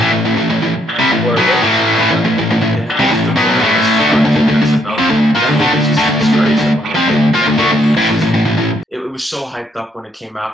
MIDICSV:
0, 0, Header, 1, 2, 480
1, 0, Start_track
1, 0, Key_signature, 0, "minor"
1, 0, Tempo, 498753
1, 1909, Time_signature, 4, 2, 24, 8
1, 8499, End_track
2, 0, Start_track
2, 0, Title_t, "Distorted electric guitar"
2, 0, Program_c, 0, 30
2, 2, Note_on_c, 0, 45, 101
2, 7, Note_on_c, 0, 52, 118
2, 101, Note_off_c, 0, 45, 0
2, 106, Note_off_c, 0, 52, 0
2, 113, Note_on_c, 0, 45, 71
2, 117, Note_on_c, 0, 52, 73
2, 230, Note_off_c, 0, 45, 0
2, 233, Note_off_c, 0, 52, 0
2, 245, Note_on_c, 0, 45, 71
2, 248, Note_on_c, 0, 52, 66
2, 348, Note_off_c, 0, 45, 0
2, 350, Note_off_c, 0, 52, 0
2, 359, Note_on_c, 0, 45, 63
2, 362, Note_on_c, 0, 52, 72
2, 468, Note_off_c, 0, 45, 0
2, 472, Note_off_c, 0, 52, 0
2, 479, Note_on_c, 0, 45, 83
2, 484, Note_on_c, 0, 52, 88
2, 587, Note_off_c, 0, 45, 0
2, 593, Note_off_c, 0, 52, 0
2, 599, Note_on_c, 0, 45, 54
2, 605, Note_on_c, 0, 52, 70
2, 714, Note_off_c, 0, 45, 0
2, 717, Note_off_c, 0, 52, 0
2, 954, Note_on_c, 0, 48, 93
2, 959, Note_on_c, 0, 55, 119
2, 1065, Note_off_c, 0, 48, 0
2, 1067, Note_off_c, 0, 55, 0
2, 1077, Note_on_c, 0, 45, 58
2, 1081, Note_on_c, 0, 52, 73
2, 1265, Note_off_c, 0, 45, 0
2, 1267, Note_off_c, 0, 52, 0
2, 1320, Note_on_c, 0, 47, 81
2, 1325, Note_on_c, 0, 54, 86
2, 1330, Note_on_c, 0, 59, 106
2, 1548, Note_off_c, 0, 47, 0
2, 1550, Note_off_c, 0, 54, 0
2, 1553, Note_off_c, 0, 59, 0
2, 1564, Note_on_c, 0, 45, 103
2, 1575, Note_on_c, 0, 52, 96
2, 1580, Note_on_c, 0, 57, 108
2, 1904, Note_off_c, 0, 45, 0
2, 1915, Note_off_c, 0, 52, 0
2, 1915, Note_on_c, 0, 45, 92
2, 1917, Note_off_c, 0, 57, 0
2, 1927, Note_on_c, 0, 52, 110
2, 2020, Note_off_c, 0, 45, 0
2, 2026, Note_off_c, 0, 52, 0
2, 2031, Note_on_c, 0, 45, 69
2, 2038, Note_on_c, 0, 52, 79
2, 2150, Note_off_c, 0, 45, 0
2, 2154, Note_off_c, 0, 52, 0
2, 2162, Note_on_c, 0, 45, 69
2, 2166, Note_on_c, 0, 52, 73
2, 2276, Note_off_c, 0, 45, 0
2, 2278, Note_off_c, 0, 52, 0
2, 2293, Note_on_c, 0, 45, 68
2, 2297, Note_on_c, 0, 52, 73
2, 2401, Note_off_c, 0, 45, 0
2, 2403, Note_off_c, 0, 52, 0
2, 2411, Note_on_c, 0, 45, 71
2, 2418, Note_on_c, 0, 52, 81
2, 2503, Note_off_c, 0, 45, 0
2, 2508, Note_off_c, 0, 52, 0
2, 2515, Note_on_c, 0, 45, 58
2, 2520, Note_on_c, 0, 52, 59
2, 2632, Note_off_c, 0, 45, 0
2, 2635, Note_off_c, 0, 52, 0
2, 2880, Note_on_c, 0, 48, 103
2, 2893, Note_on_c, 0, 55, 117
2, 2987, Note_off_c, 0, 48, 0
2, 2994, Note_off_c, 0, 55, 0
2, 2999, Note_on_c, 0, 52, 70
2, 3003, Note_on_c, 0, 45, 58
2, 3186, Note_off_c, 0, 52, 0
2, 3188, Note_off_c, 0, 45, 0
2, 3231, Note_on_c, 0, 47, 88
2, 3238, Note_on_c, 0, 54, 89
2, 3244, Note_on_c, 0, 59, 107
2, 3463, Note_off_c, 0, 47, 0
2, 3466, Note_off_c, 0, 54, 0
2, 3469, Note_off_c, 0, 59, 0
2, 3482, Note_on_c, 0, 45, 87
2, 3495, Note_on_c, 0, 52, 100
2, 3499, Note_on_c, 0, 57, 97
2, 3827, Note_off_c, 0, 45, 0
2, 3834, Note_off_c, 0, 52, 0
2, 3836, Note_off_c, 0, 57, 0
2, 3842, Note_on_c, 0, 50, 99
2, 3847, Note_on_c, 0, 57, 95
2, 3947, Note_off_c, 0, 50, 0
2, 3950, Note_off_c, 0, 57, 0
2, 3964, Note_on_c, 0, 50, 70
2, 3977, Note_on_c, 0, 57, 83
2, 4076, Note_off_c, 0, 50, 0
2, 4082, Note_off_c, 0, 57, 0
2, 4089, Note_on_c, 0, 50, 63
2, 4092, Note_on_c, 0, 57, 78
2, 4182, Note_off_c, 0, 50, 0
2, 4182, Note_off_c, 0, 57, 0
2, 4194, Note_on_c, 0, 50, 62
2, 4194, Note_on_c, 0, 57, 72
2, 4301, Note_off_c, 0, 50, 0
2, 4306, Note_off_c, 0, 57, 0
2, 4313, Note_on_c, 0, 50, 73
2, 4317, Note_on_c, 0, 57, 93
2, 4430, Note_off_c, 0, 50, 0
2, 4432, Note_off_c, 0, 57, 0
2, 4442, Note_on_c, 0, 50, 59
2, 4450, Note_on_c, 0, 57, 64
2, 4554, Note_off_c, 0, 50, 0
2, 4558, Note_off_c, 0, 57, 0
2, 4794, Note_on_c, 0, 53, 110
2, 4800, Note_on_c, 0, 60, 110
2, 4898, Note_off_c, 0, 53, 0
2, 4902, Note_on_c, 0, 50, 67
2, 4903, Note_off_c, 0, 60, 0
2, 4907, Note_on_c, 0, 57, 57
2, 5096, Note_off_c, 0, 50, 0
2, 5098, Note_off_c, 0, 57, 0
2, 5145, Note_on_c, 0, 58, 81
2, 5157, Note_on_c, 0, 65, 100
2, 5258, Note_off_c, 0, 58, 0
2, 5264, Note_off_c, 0, 65, 0
2, 5275, Note_on_c, 0, 50, 74
2, 5275, Note_on_c, 0, 57, 77
2, 5374, Note_off_c, 0, 50, 0
2, 5384, Note_off_c, 0, 57, 0
2, 5385, Note_on_c, 0, 50, 86
2, 5396, Note_on_c, 0, 57, 107
2, 5498, Note_off_c, 0, 50, 0
2, 5503, Note_off_c, 0, 57, 0
2, 5515, Note_on_c, 0, 50, 68
2, 5517, Note_on_c, 0, 57, 66
2, 5702, Note_off_c, 0, 50, 0
2, 5703, Note_off_c, 0, 57, 0
2, 5745, Note_on_c, 0, 50, 94
2, 5748, Note_on_c, 0, 57, 120
2, 5841, Note_off_c, 0, 50, 0
2, 5849, Note_off_c, 0, 57, 0
2, 5852, Note_on_c, 0, 50, 73
2, 5860, Note_on_c, 0, 57, 77
2, 5963, Note_off_c, 0, 50, 0
2, 5964, Note_off_c, 0, 57, 0
2, 5975, Note_on_c, 0, 50, 62
2, 5975, Note_on_c, 0, 57, 83
2, 6081, Note_off_c, 0, 50, 0
2, 6090, Note_off_c, 0, 57, 0
2, 6093, Note_on_c, 0, 50, 67
2, 6101, Note_on_c, 0, 57, 77
2, 6204, Note_off_c, 0, 50, 0
2, 6207, Note_off_c, 0, 57, 0
2, 6216, Note_on_c, 0, 50, 74
2, 6218, Note_on_c, 0, 57, 85
2, 6325, Note_off_c, 0, 50, 0
2, 6335, Note_off_c, 0, 57, 0
2, 6336, Note_on_c, 0, 50, 65
2, 6346, Note_on_c, 0, 57, 73
2, 6460, Note_off_c, 0, 50, 0
2, 6465, Note_off_c, 0, 57, 0
2, 6690, Note_on_c, 0, 53, 93
2, 6705, Note_on_c, 0, 60, 118
2, 6810, Note_off_c, 0, 53, 0
2, 6817, Note_off_c, 0, 60, 0
2, 6822, Note_on_c, 0, 50, 65
2, 6824, Note_on_c, 0, 57, 63
2, 7015, Note_off_c, 0, 50, 0
2, 7016, Note_off_c, 0, 57, 0
2, 7066, Note_on_c, 0, 58, 79
2, 7072, Note_on_c, 0, 65, 98
2, 7178, Note_off_c, 0, 58, 0
2, 7180, Note_off_c, 0, 65, 0
2, 7183, Note_on_c, 0, 50, 65
2, 7188, Note_on_c, 0, 57, 75
2, 7283, Note_off_c, 0, 50, 0
2, 7294, Note_off_c, 0, 57, 0
2, 7295, Note_on_c, 0, 50, 87
2, 7306, Note_on_c, 0, 57, 101
2, 7412, Note_off_c, 0, 50, 0
2, 7418, Note_off_c, 0, 57, 0
2, 7425, Note_on_c, 0, 50, 66
2, 7431, Note_on_c, 0, 57, 72
2, 7617, Note_off_c, 0, 50, 0
2, 7620, Note_off_c, 0, 57, 0
2, 7670, Note_on_c, 0, 45, 95
2, 7673, Note_on_c, 0, 52, 125
2, 7780, Note_off_c, 0, 45, 0
2, 7781, Note_off_c, 0, 52, 0
2, 7794, Note_on_c, 0, 52, 75
2, 7795, Note_on_c, 0, 45, 78
2, 7894, Note_off_c, 0, 45, 0
2, 7901, Note_off_c, 0, 52, 0
2, 7906, Note_on_c, 0, 45, 62
2, 7913, Note_on_c, 0, 52, 75
2, 8014, Note_off_c, 0, 52, 0
2, 8018, Note_off_c, 0, 45, 0
2, 8025, Note_on_c, 0, 52, 79
2, 8029, Note_on_c, 0, 45, 71
2, 8122, Note_off_c, 0, 45, 0
2, 8128, Note_off_c, 0, 52, 0
2, 8134, Note_on_c, 0, 45, 73
2, 8139, Note_on_c, 0, 52, 85
2, 8236, Note_off_c, 0, 45, 0
2, 8242, Note_off_c, 0, 52, 0
2, 8248, Note_on_c, 0, 45, 64
2, 8253, Note_on_c, 0, 52, 62
2, 8377, Note_off_c, 0, 45, 0
2, 8379, Note_off_c, 0, 52, 0
2, 8499, End_track
0, 0, End_of_file